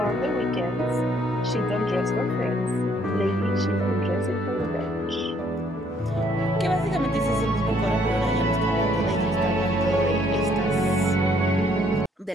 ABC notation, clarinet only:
X:1
M:4/4
L:1/8
Q:1/4=80
K:E
V:1 name="Clarinet"
F z D2 G2 F2 | =G B A2 ^G3 z | [K:A] z8 | z8 |]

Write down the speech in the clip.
on the weekends, she don't dress for friends. Lately, she's been dressing for revenge. que básicamente sí es el mismo coro, pero ahora ya no está hablando de ella, está hablando de estas de